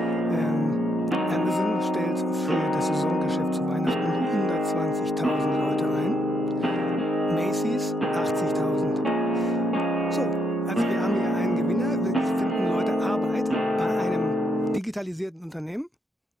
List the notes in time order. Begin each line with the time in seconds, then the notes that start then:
Already playing: A#2 F3 G#3 C#4
1.11 G#2 D#3 F#3 C4 D#4
1.46 F#3 C4 D#4
2.48 D#3 F#3 C4
2.53 D#4
3.87 F2 C3 D#3 G#3 C4
4.21 D#3 G#3 C4
5.24 C3 D#3 G#3
5.29 C4
6.63 F2 C3 D#3 G#3 C4
6.97 D#3 G#3 C4
8.01 C3 D#3 G#3 C4
9.05 A#2 F3 G#3 C#4
9.73 F3 G#3 C#4
10.76 A#2 F3 G#3
10.81 C#4
12.15 F2 C3 D#3 A3 C4
12.49 D#3 A3 C4
13.51 C3 D#3 A3
13.56 C4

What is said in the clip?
Ähm, Amazon stellt für das Saisongeschäft zu Weihnachten 120.000 Leute ein. Macy's 80.000. So, also wir haben hier einen Gewinner. Wir finden Leute Arbeit bei einem digitalisierten Unternehmen.